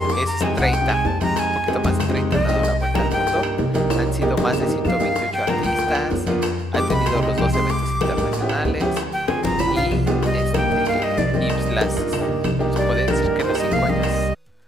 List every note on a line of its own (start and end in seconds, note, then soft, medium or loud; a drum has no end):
0.00 0.52 F2 medium
0.00 0.10 D4 medium
0.00 0.10 D#4 medium
0.00 0.11 G4 medium
0.00 0.14 C6 medium
0.05 low timbale medium
0.09 0.26 D6 loud
0.09 high bongo medium
0.09 high conga soft
0.09 maracas medium
0.25 0.44 A#5 medium
0.25 high conga soft
0.25 maracas soft
0.41 0.52 G#3 medium
0.41 0.53 C4 medium
0.41 0.53 D#4 medium
0.41 0.53 G4 medium
0.41 0.58 G#5 medium
0.41 high bongo medium
0.41 high conga medium
0.41 high timbale loud
0.41 low timbale medium
0.41 claves medium
0.41 maracas soft
0.57 1.02 C2 medium
0.57 0.74 G#3 medium
0.57 0.74 C4 medium
0.57 0.74 D#4 medium
0.57 0.75 G4 medium
0.57 0.75 F#5 medium
0.57 high bongo soft
0.57 high timbale medium
0.57 maracas medium
0.73 0.91 G5 medium
0.73 high bongo medium
0.73 high conga soft
0.73 maracas medium
0.80 1.08 G#3 medium
0.80 1.09 C4 medium
0.80 1.09 D#4 medium
0.80 1.09 G4 medium
0.89 1.08 G#5 loud
0.89 high bongo soft
0.89 high conga soft
0.89 high timbale loud
0.89 claves medium
0.89 maracas soft
1.05 1.78 F2 medium
1.05 1.21 A5 medium
1.05 high bongo soft
1.05 low bongo medium
1.05 high conga soft
1.05 low timbale medium
1.05 maracas soft
1.20 1.54 G#3 medium
1.20 1.54 C4 medium
1.20 1.54 D#4 medium
1.20 1.54 G4 medium
1.20 1.40 A#5 loud
1.20 high bongo soft
1.20 high conga medium
1.20 high timbale medium
1.20 maracas medium
1.36 1.85 G#5 medium
1.36 high bongo medium
1.36 high conga soft
1.36 high timbale medium
1.36 claves medium
1.36 maracas medium
1.52 high conga soft
1.52 maracas soft
1.68 1.79 G#3 medium
1.68 1.80 C4 medium
1.68 1.80 D#4 medium
1.68 1.80 G4 medium
1.68 high bongo medium
1.68 high conga medium
1.68 high timbale medium
1.68 low timbale medium
1.68 maracas soft
1.83 2.28 F2 medium
1.83 2.01 G#3 medium
1.83 2.01 C4 medium
1.83 2.02 D#4 medium
1.83 2.02 G4 loud
1.83 high bongo soft
1.83 high conga loud
1.83 maracas medium
2.00 high bongo medium
2.00 high conga soft
2.00 low conga medium
2.00 high timbale medium
2.00 claves medium
2.00 maracas medium
2.07 2.35 G#3 medium
2.07 2.36 C4 medium
2.07 2.36 D#4 medium
2.07 2.36 G4 medium
2.16 high bongo soft
2.16 high conga soft
2.16 low conga medium
2.16 high timbale medium
2.16 maracas soft
2.32 3.05 C2 medium
2.32 2.77 D#5 medium
2.32 high bongo soft
2.32 low bongo medium
2.32 high conga medium
2.32 high timbale medium
2.32 low timbale medium
2.32 claves medium
2.32 maracas soft
2.47 2.63 G#3 medium
2.47 2.64 C4 medium
2.47 2.64 D#4 medium
2.47 2.64 G4 medium
2.47 high bongo soft
2.47 maracas medium
2.63 high bongo medium
2.63 high conga soft
2.63 maracas loud
2.80 2.96 G5 loud
2.80 high conga soft
2.80 maracas soft
2.94 3.06 A#3 medium
2.94 3.06 D4 medium
2.94 3.06 D#4 medium
2.94 3.07 G4 medium
2.94 3.11 A#5 loud
2.94 high bongo medium
2.94 high conga loud
2.94 high timbale medium
2.94 low timbale medium
2.94 claves medium
2.94 maracas soft
3.10 3.55 G2 medium
3.10 3.27 A#3 medium
3.10 3.27 D4 medium
3.10 3.28 D#4 medium
3.10 3.28 G4 medium
3.10 3.41 G5 loud
3.10 high bongo soft
3.10 high timbale medium
3.10 maracas medium
3.27 high bongo medium
3.27 high conga soft
3.27 maracas medium
3.34 3.62 A#3 medium
3.34 3.62 D4 medium
3.34 3.63 D#4 medium
3.34 3.63 G4 medium
3.43 high bongo soft
3.43 high conga soft
3.43 high timbale loud
3.43 claves medium
3.43 maracas soft
3.58 4.32 C2 medium
3.58 high bongo soft
3.58 low bongo medium
3.58 high conga soft
3.58 low timbale medium
3.58 maracas soft
3.74 4.07 A#3 loud
3.74 4.07 D4 medium
3.74 4.08 D#4 medium
3.74 4.08 G4 loud
3.74 high bongo soft
3.74 high conga medium
3.74 high timbale medium
3.74 maracas medium
3.90 high bongo medium
3.90 high timbale medium
3.90 claves medium
3.90 maracas medium
4.06 high conga soft
4.06 high timbale medium
4.06 maracas soft
4.21 4.32 A#3 loud
4.21 4.33 D4 medium
4.21 4.33 D#4 medium
4.21 4.33 G4 loud
4.21 high bongo medium
4.21 high conga medium
4.21 low timbale medium
4.21 maracas soft
4.37 4.82 G2 loud
4.37 4.54 A#3 medium
4.37 4.54 D4 medium
4.37 4.54 D#4 medium
4.37 4.54 G4 loud
4.37 high bongo loud
4.37 high conga loud
4.37 low timbale medium
4.37 maracas medium
4.53 high bongo medium
4.53 high conga soft
4.53 low conga medium
4.53 low timbale medium
4.53 claves medium
4.53 maracas medium
4.60 4.88 A#3 medium
4.60 4.88 D4 medium
4.60 4.88 D#4 medium
4.60 4.89 G4 medium
4.69 low bongo medium
4.69 high conga soft
4.69 maracas soft
4.85 5.58 G2 medium
4.85 5.30 F5 medium
4.85 low bongo medium
4.85 high conga medium
4.85 low timbale medium
4.85 claves medium
4.85 maracas soft
4.99 5.16 A#3 medium
4.99 5.16 D4 medium
4.99 5.16 D#4 medium
4.99 5.16 G4 medium
4.99 low bongo medium
4.99 high conga soft
4.99 low timbale medium
4.99 maracas medium
5.15 high bongo medium
5.15 high conga soft
5.15 maracas medium
5.31 5.51 G5 loud
5.31 high conga soft
5.31 maracas soft
5.47 5.59 A#3 medium
5.47 5.59 B3 medium
5.47 5.59 D4 medium
5.47 5.59 F4 medium
5.47 5.64 A#5 loud
5.47 high bongo medium
5.47 high conga loud
5.47 high timbale loud
5.47 low timbale medium
5.47 claves medium
5.47 maracas soft
5.63 6.08 D2 medium
5.63 5.80 A#3 medium
5.63 5.80 B3 medium
5.63 5.81 D4 medium
5.63 5.81 F4 medium
5.63 5.94 G5 loud
5.63 high bongo soft
5.63 high timbale medium
5.63 maracas medium
5.79 high bongo medium
5.79 high conga soft
5.79 maracas medium
5.86 6.15 A#3 medium
5.86 6.15 B3 medium
5.86 6.15 D4 medium
5.86 6.15 F4 medium
5.94 high bongo soft
5.94 high conga soft
5.94 high timbale loud
5.94 claves medium
5.94 maracas soft
6.11 6.85 F2 medium
6.11 high bongo soft
6.11 low bongo medium
6.11 high conga soft
6.11 low timbale medium
6.11 maracas soft
6.26 6.43 A#3 medium
6.26 6.43 B3 medium
6.26 6.43 D4 medium
6.26 6.43 F4 loud
6.26 high bongo soft
6.26 high conga medium
6.26 high timbale medium
6.26 maracas medium
6.42 high bongo medium
6.42 high conga soft
6.42 high timbale loud
6.42 claves medium
6.42 maracas loud
6.58 high conga soft
6.58 maracas soft
6.74 6.86 G#3 medium
6.74 6.86 C4 medium
6.74 6.86 D#4 medium
6.74 6.86 G4 loud
6.74 6.90 D6 medium
6.74 high bongo medium
6.74 high conga medium
6.74 high timbale medium
6.74 low timbale medium
6.74 maracas soft
6.90 7.34 C2 medium
6.90 7.07 G#3 medium
6.90 7.07 C4 medium
6.90 7.07 D#4 medium
6.90 7.07 G4 medium
6.90 7.09 B5 loud
6.90 high bongo soft
6.90 high conga loud
6.90 maracas medium
7.06 7.22 C6 loud
7.06 high bongo medium
7.06 high conga soft
7.06 low conga medium
7.06 high timbale loud
7.06 claves medium
7.06 maracas medium
7.13 7.42 G#3 medium
7.13 7.42 C4 medium
7.13 7.42 D#4 medium
7.13 7.42 G4 medium
7.22 7.40 D#5 medium
7.22 high bongo soft
7.22 high conga soft
7.22 high timbale medium
7.22 maracas soft
7.37 8.11 C2 medium
7.37 7.52 G5 medium
7.37 high bongo soft
7.37 low bongo medium
7.37 high conga medium
7.37 high timbale medium
7.37 low timbale medium
7.37 claves medium
7.37 maracas soft
7.53 7.69 G#3 medium
7.53 7.69 C4 medium
7.53 7.70 D#4 medium
7.53 7.70 G4 medium
7.53 7.72 C6 loud
7.53 high bongo soft
7.53 high conga soft
7.53 maracas medium
7.69 8.33 D6 medium
7.69 high bongo medium
7.69 maracas medium
7.85 high conga soft
7.85 maracas soft
8.01 8.12 A#3 medium
8.01 8.13 D4 medium
8.01 8.13 D#4 medium
8.01 8.13 G4 medium
8.01 high bongo medium
8.01 high conga loud
8.01 high timbale medium
8.01 low timbale medium
8.01 claves medium
8.01 maracas soft
8.16 8.61 A1 loud
8.16 8.32 A#3 medium
8.16 8.33 D4 medium
8.16 8.33 D#4 medium
8.16 8.33 G4 medium
8.16 high bongo soft
8.16 high timbale medium
8.16 maracas medium
8.33 high bongo medium
8.33 high conga soft
8.33 maracas medium
8.40 8.68 B3 loud
8.40 8.69 C#4 medium
8.40 8.69 E4 medium
8.40 8.69 G4 loud
8.48 high bongo soft
8.48 high conga soft
8.48 high timbale loud
8.48 claves medium
8.48 maracas soft
8.64 9.38 D2 medium
8.64 high bongo soft
8.64 low bongo medium
8.64 high conga soft
8.64 low timbale medium
8.64 maracas soft
8.80 8.96 B3 loud
8.80 8.96 C#4 medium
8.80 8.97 E4 medium
8.80 8.97 G4 loud
8.80 high bongo soft
8.80 high conga medium
8.80 high timbale medium
8.80 maracas medium
8.96 high bongo medium
8.96 high conga soft
8.96 high timbale medium
8.96 claves medium
8.96 maracas medium
9.12 9.30 G5 loud
9.12 high conga soft
9.12 maracas soft
9.27 9.39 C4 medium
9.27 9.39 D4 medium
9.27 9.39 F4 medium
9.27 9.39 G#4 medium
9.27 9.44 G#5 medium
9.27 high bongo loud
9.27 high conga medium
9.27 high timbale medium
9.27 low timbale medium
9.27 maracas soft
9.42 9.73 G1 loud
9.42 9.59 C4 medium
9.42 9.59 D4 medium
9.42 9.59 F4 medium
9.42 9.60 G#4 medium
9.42 9.61 A#5 loud
9.42 low bongo medium
9.42 high conga loud
9.42 maracas medium
9.59 9.75 B5 loud
9.59 low bongo loud
9.59 high conga soft
9.59 low conga medium
9.59 high timbale loud
9.59 claves medium
9.59 maracas medium
9.67 9.95 B3 medium
9.67 9.95 D4 medium
9.67 9.95 F4 medium
9.67 9.96 G4 medium
9.75 9.90 B1 medium
9.75 9.85 F5 medium
9.75 low bongo loud
9.75 high conga soft
9.75 maracas soft
9.91 10.64 C2 medium
9.91 low bongo medium
9.91 high conga medium
9.91 low timbale medium
9.91 claves medium
9.91 maracas soft
10.06 10.22 B3 loud
10.06 10.23 D4 medium
10.06 10.23 F4 medium
10.06 10.23 G4 loud
10.06 low bongo medium
10.06 high conga soft
10.06 low timbale medium
10.06 maracas medium
10.22 10.53 G3 medium
10.22 10.54 D#5 medium
10.22 high bongo medium
10.22 high conga soft
10.22 high timbale medium
10.22 maracas medium
10.38 high conga soft
10.38 maracas medium
10.53 10.65 A#3 medium
10.53 10.84 A#3 medium
10.53 10.65 D4 medium
10.53 10.65 D#4 medium
10.53 10.66 G4 medium
10.53 high bongo medium
10.53 high conga loud
10.53 high timbale medium
10.53 low timbale medium
10.53 claves medium
10.53 maracas medium
10.57 10.85 G5 loud
10.70 11.14 G2 loud
10.70 10.87 A#3 medium
10.70 10.87 D4 medium
10.70 10.87 D#4 medium
10.70 10.87 A#4 medium
10.70 high bongo soft
10.70 high conga soft
10.70 maracas soft
10.85 11.03 A#3 medium
10.85 11.05 F5 loud
10.85 high bongo medium
10.85 high conga soft
10.85 high timbale medium
10.85 maracas medium
10.93 11.21 A#3 medium
10.93 11.22 D4 medium
10.93 11.22 D#4 medium
10.93 11.22 G4 medium
11.01 11.18 G3 medium
11.01 11.20 D#5 medium
11.01 high bongo soft
11.01 high conga soft
11.01 high timbale medium
11.01 claves medium
11.17 11.91 C2 medium
11.17 11.34 G3 medium
11.17 11.37 D5 medium
11.17 high bongo soft
11.17 low bongo medium
11.17 high conga medium
11.17 low timbale medium
11.17 maracas medium
11.33 12.29 G3 medium
11.33 11.67 A#3 medium
11.33 11.67 C4 medium
11.33 11.67 D#4 medium
11.33 11.67 G4 medium
11.33 12.29 D#5 medium
11.33 high bongo soft
11.33 high conga medium
11.33 maracas soft
11.49 high bongo medium
11.49 high timbale medium
11.49 claves medium
11.49 maracas medium
11.65 high conga soft
11.65 maracas medium
11.80 11.92 A#3 loud
11.80 11.92 D4 medium
11.80 11.92 D#4 medium
11.80 11.93 G4 loud
11.80 high bongo medium
11.80 high conga loud
11.80 high timbale medium
11.80 low timbale medium
11.80 maracas medium
11.96 12.41 G2 medium
11.96 12.13 A#3 medium
11.96 12.13 D4 medium
11.96 12.13 D#4 medium
11.96 12.13 F4 medium
11.96 high bongo soft
11.96 high conga soft
11.96 high timbale medium
11.96 maracas soft
12.12 high bongo medium
12.12 high conga soft
12.12 low conga medium
12.12 high timbale medium
12.12 claves medium
12.12 maracas medium
12.20 12.48 A#3 medium
12.20 12.48 D4 medium
12.20 12.48 D#4 medium
12.20 12.48 G4 medium
12.29 high bongo soft
12.29 high conga soft
12.29 low conga medium
12.44 13.18 C2 medium
12.44 high bongo soft
12.44 low bongo medium
12.44 high conga medium
12.44 high timbale medium
12.44 low timbale medium
12.44 claves medium
12.44 maracas medium
12.59 12.93 A#3 medium
12.59 12.93 D4 medium
12.59 12.93 D#4 medium
12.59 12.94 G4 loud
12.59 high bongo soft
12.59 maracas soft
12.76 13.10 G3 medium
12.76 13.12 D5 medium
12.76 high bongo medium
12.76 high conga soft
12.76 high timbale medium
12.76 maracas medium
12.92 high conga soft
13.08 13.39 D3 medium
13.08 13.19 A#3 medium
13.08 13.19 D4 medium
13.08 13.19 D#4 medium
13.08 13.19 G4 medium
13.08 13.41 A#4 medium
13.08 high bongo medium
13.08 high conga medium
13.08 high timbale medium
13.08 low timbale medium
13.08 claves medium
13.08 maracas medium
13.23 13.68 G2 medium
13.23 13.40 A#3 medium
13.23 13.41 D4 medium
13.23 13.41 D#4 medium
13.23 13.41 G4 medium
13.23 high bongo soft
13.23 high conga soft
13.23 maracas soft
13.40 13.54 D#3 medium
13.40 13.56 C5 loud
13.40 high bongo medium
13.40 high conga soft
13.40 high timbale medium
13.40 maracas medium
13.48 13.75 A#3 medium
13.48 13.75 D4 medium
13.48 13.76 D#4 medium
13.48 13.76 G4 medium
13.55 13.73 G3 medium
13.55 13.74 D#5 loud
13.55 high bongo soft
13.55 high conga soft
13.55 high timbale loud
13.55 claves medium
13.71 14.35 C2 medium
13.71 13.90 A#3 medium
13.71 13.91 F5 loud
13.71 high bongo soft
13.71 low bongo medium
13.71 high conga medium
13.71 low timbale medium
13.71 maracas medium
13.87 14.35 G3 medium
13.87 14.20 A#3 medium
13.87 14.21 C4 medium
13.87 14.21 D#4 medium
13.87 14.21 G4 medium
13.87 14.35 D#5 loud
13.87 high bongo soft
13.87 high conga medium
13.87 maracas soft
14.03 high bongo medium
14.03 high timbale medium
14.03 claves medium
14.03 maracas medium
14.19 high conga soft